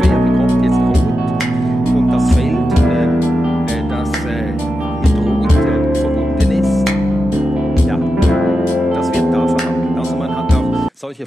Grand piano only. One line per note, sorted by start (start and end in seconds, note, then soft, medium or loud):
0.00 2.70 F#3 medium
0.00 2.72 A3 medium
0.07 2.74 C#4 medium
0.07 2.76 D#4 medium
2.71 5.42 G3 medium
2.75 5.45 A#3 medium
2.75 5.46 D4 medium
2.83 5.48 E4 medium
5.44 8.15 D3 medium
5.44 8.17 A3 medium
5.52 8.19 C4 medium
5.52 8.21 E4 medium
8.17 10.88 G3 medium
8.17 10.88 A3 medium
8.25 10.88 C4 medium
8.25 10.88 E4 medium